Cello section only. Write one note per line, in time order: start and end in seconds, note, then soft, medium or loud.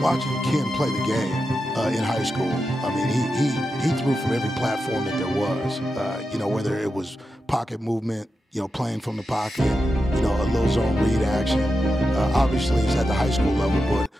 0.11 0.18 C3 soft
0.28 0.35 C3 soft
0.45 0.52 C3 medium
0.79 0.86 C3 soft
0.97 1.04 C3 medium
1.14 1.21 C3 soft
1.32 1.39 C3 medium
1.49 1.56 C3 soft
1.66 1.73 C3 soft
1.83 1.90 C3 medium
2.17 2.24 C3 soft
2.35 2.42 C3 medium
2.52 2.59 C3 soft
2.68 2.76 C3 medium
2.87 2.94 C3 soft
3.03 3.10 C3 soft
3.21 3.28 C3 medium
3.55 3.62 C3 soft
3.72 3.79 C3 medium
3.90 3.97 C3 soft
4.08 4.14 C3 medium
4.25 4.32 C3 soft
4.42 4.49 C3 soft
4.59 4.66 C3 medium
4.94 5.01 C3 soft
5.12 5.19 C3 soft
5.29 5.36 C3 soft
5.47 5.53 C3 medium
5.63 5.70 C3 soft
5.81 5.87 C3 soft
5.98 6.05 C3 soft
6.32 6.39 C3 soft
6.48 6.55 C3 soft
6.66 6.73 C3 soft
9.59 9.75 C3 medium
9.77 9.84 C3 soft
9.94 10.01 C3 soft
10.11 10.18 C3 soft
10.45 10.52 C3 soft
10.62 10.69 C3 soft
10.80 10.87 C3 soft
10.96 11.03 C3 soft
11.14 11.21 C3 soft
11.32 11.39 C3 soft
11.49 11.56 C3 soft
11.84 11.90 C3 soft
12.00 12.07 C3 medium
12.18 12.25 C3 soft
12.35 12.42 C3 medium
12.52 12.59 C3 soft
12.69 12.76 C3 soft
12.86 12.93 C3 soft
13.21 13.28 C3 soft
13.39 13.45 C3 medium
13.56 13.63 C3 soft
13.73 13.80 C3 medium
13.90 13.97 C3 soft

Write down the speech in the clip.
watching Ken play the game, uh, in high school. I mean, he he he threw from every platform that there was. Uh, you know, whether it was pocket movement, you know, playing from the pocket, you know, a little zone read action. Uh, obviously, it's at the high school level, but